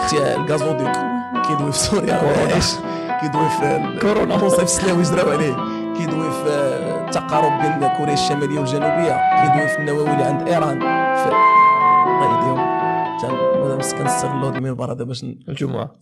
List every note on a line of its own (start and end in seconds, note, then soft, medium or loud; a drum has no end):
0.00 0.79 B1 medium
0.00 0.10 A#3 medium
0.00 0.11 C#4 medium
0.00 0.11 F#4 medium
0.00 0.34 F#4 medium
0.10 0.84 B2 medium
0.10 0.84 F#3 medium
0.10 0.85 B3 medium
0.10 0.83 D#4 medium
0.10 0.83 F#4 medium
0.36 0.60 B4 medium
0.60 0.85 D#4 medium
0.84 1.56 F#2 medium
0.84 1.09 F#3 medium
0.84 1.09 B3 medium
0.84 1.34 B3 medium
0.84 1.09 D#4 medium
0.84 1.09 F#4 medium
1.10 muted steel-string acoustic guitar stroke medium
1.33 1.57 F#3 medium
1.33 1.58 B3 medium
1.33 1.58 D#4 medium
1.33 1.58 F#4 medium
1.33 1.59 F#4 medium
1.59 2.77 E2 medium
1.59 2.08 F#3 medium
1.59 2.08 B3 soft
1.59 2.09 D#4 medium
1.59 2.08 D#4 medium
1.59 2.09 F#4 medium
2.09 2.83 B2 medium
2.09 2.85 E3 medium
2.09 2.84 G3 medium
2.09 2.58 B3 medium
2.09 2.83 B3 medium
2.09 2.83 E4 medium
2.59 3.07 E4 medium
2.83 3.54 B1 medium
2.83 3.08 E3 medium
2.83 3.08 G3 medium
2.83 3.08 B3 medium
2.83 3.08 E4 medium
3.09 3.33 B3 medium
3.09 muted steel-string acoustic guitar stroke medium
3.34 3.57 E3 medium
3.34 3.57 G3 medium
3.34 3.58 B3 medium
3.34 3.82 E4 medium
3.34 3.58 E4 medium
3.34 3.62 A5 loud
3.58 4.76 C2 medium
3.58 4.07 E3 soft
3.58 4.07 G3 medium
3.58 4.08 B3 medium
3.58 4.08 E4 medium
3.58 3.84 G5 medium
3.84 4.32 G4 medium
4.07 4.82 C3 medium
4.07 4.84 E3 medium
4.07 4.83 G3 medium
4.07 4.83 C4 medium
4.07 4.82 E4 medium
4.33 4.57 C5 medium
4.58 4.82 E4 medium
4.82 5.53 G2 medium
4.82 5.07 E3 medium
4.82 5.07 G3 medium
4.82 5.31 C4 medium
4.82 5.07 C4 medium
4.82 5.07 E4 medium
5.08 muted steel-string acoustic guitar stroke medium
5.33 5.56 E3 medium
5.33 5.57 G3 medium
5.33 5.57 C4 medium
5.33 5.57 E4 medium
5.33 5.57 G4 medium
5.57 6.75 A2 medium
5.57 6.06 E3 soft
5.57 6.06 G3 soft
5.57 6.07 C4 medium
5.57 6.06 E4 medium
5.57 6.07 E4 medium
6.07 6.81 E3 medium
6.07 6.81 G3 medium
6.07 6.56 C4 medium
6.07 6.81 C4 medium
6.07 6.81 E4 medium
6.58 7.06 E4 medium
6.82 7.53 E2 loud
6.82 7.06 G3 medium
6.82 7.07 C4 medium
6.82 7.06 E4 medium
7.07 7.31 C4 medium
7.07 muted steel-string acoustic guitar stroke medium
7.32 7.57 G3 medium
7.32 7.57 C4 medium
7.32 7.80 E4 medium
7.32 7.56 E4 medium
7.32 7.56 A5 loud
7.56 8.75 B1 medium
7.56 8.06 E3 medium
7.56 8.06 G3 medium
7.56 8.07 C4 medium
7.56 8.07 E4 medium
7.56 7.73 G5 medium
7.82 8.30 F#4 medium
8.06 8.80 B2 medium
8.06 8.81 F#3 medium
8.06 8.81 B3 medium
8.06 8.81 D#4 medium
8.06 8.81 F#4 medium
8.32 8.56 B4 medium
8.57 8.81 D#4 medium
8.80 9.52 F#2 medium
8.80 9.06 F#3 medium
8.80 9.30 B3 medium
8.80 9.06 B3 medium
8.80 9.06 D#4 medium
8.80 9.06 F#4 medium
8.80 9.09 E5 loud
9.07 9.60 F#5 loud
9.07 muted steel-string acoustic guitar stroke medium
9.31 9.54 F#3 medium
9.31 9.55 B3 medium
9.31 9.55 D#4 medium
9.31 9.55 F#4 medium
9.55 10.74 E2 medium
9.55 10.05 F#3 medium
9.55 10.05 B3 medium
9.55 10.04 D#4 medium
9.55 10.05 D#4 medium
9.55 10.06 F#4 medium
9.55 9.95 D#5 medium
10.05 10.79 B2 medium
10.05 10.82 E3 medium
10.05 10.80 G3 medium
10.05 10.54 B3 medium
10.05 10.79 B3 medium
10.05 10.79 E4 medium
10.56 10.80 G4 medium
10.80 11.51 A1 medium
10.80 11.05 E3 medium
10.80 11.05 G3 medium
10.80 11.05 B3 medium
10.80 11.29 C4 medium
10.80 11.04 E4 medium
10.80 11.29 G5 loud
11.06 muted steel-string acoustic guitar stroke medium
11.30 11.55 G3 medium
11.30 11.55 C4 medium
11.30 11.54 E4 medium
11.30 11.79 E4 medium
11.30 12.02 A4 medium
11.30 12.02 C6 loud
11.55 12.73 F#1 loud
11.55 12.04 E3 medium
11.55 12.05 G3 medium
11.55 12.05 C4 medium
11.80 12.29 F#4 medium
12.05 12.79 C3 medium
12.05 12.81 E3 medium
12.05 12.80 A3 medium
12.05 12.80 E4 medium
12.05 12.78 F#4 medium
12.05 12.52 B5 loud
12.31 12.55 E4 medium
12.56 13.04 F#4 medium
12.56 13.26 F#4 medium
12.56 13.27 A5 medium
12.79 13.50 A1 loud
12.79 13.04 E3 medium
12.79 13.04 A3 medium
12.79 13.04 E4 medium
12.79 13.04 F#4 medium
13.05 13.29 E4 medium
13.05 muted steel-string acoustic guitar stroke medium
13.30 13.54 G3 medium
13.30 13.54 C4 medium
13.30 13.54 E4 medium
13.30 13.78 C5 medium
13.54 14.59 E1 loud
13.54 14.03 E3 medium
13.54 14.04 G3 medium
13.54 14.04 C4 medium
13.54 14.04 E4 medium
13.80 14.04 G4 medium
14.04 14.59 B2 medium
14.04 14.59 E3 medium
14.04 14.59 G3 medium
14.04 14.53 B3 medium
14.04 14.59 B3 medium
14.04 14.59 E4 medium
14.55 14.59 G4 medium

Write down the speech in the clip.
الغاز وديك كيدوي في سوريا. كورونا. كيدوي في ال- كورونا. المنصف السلاوي جراو عليه. كيدوي في آه، التقارب بين كوريا الشمالية والجنوبية. كيدوي في النووي اللي عند إيران. ف الله يهديهم. تن- مادام كنستغلوا هذا المنبر هذا باش الجمعة.